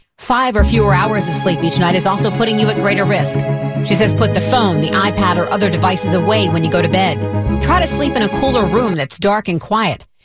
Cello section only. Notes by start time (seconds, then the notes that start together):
0.59 C#3
0.74 C#3
0.89 C#3
1.04 C#3
1.19 C#3
1.33 C#3
1.47 C#3
1.61 C#3
1.75 C#3
1.89 C#3
2.18 C#3
2.33 C#3
2.61 C#3
2.76 C#3
2.89 C#3
3.04 C#3
3.19 C#3
3.33 C#3
3.47 C#3
3.61 C#3
3.75 C#3
3.90 C#3
4.03 G#2
4.18 G#2
4.33 G#2
4.46 G#2
4.61 G#2
4.76 G#2
4.90 G#2
5.03 G#2
5.19 G#2
5.33 G#2
5.63 G#2
5.77 G#2
6.05 G#2
6.20 G#2
6.33 G#2
6.49 G#2
6.63 G#2
6.77 G#2
6.92 G#2
7.05 G#2
7.19 G#2
7.33 G#2
7.47 C#2
7.62 C#2
7.76 C#2
7.91 C#2
8.05 C#2
8.20 C#2
8.33 C#2
8.47 C#2
8.62 C#2
8.76 C#2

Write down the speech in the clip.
Five or fewer hours of sleep each night is also putting you at greater risk. She says put the phone, the iPad, or other devices away when you go to bed. Try to sleep in a cooler room that's dark and quiet.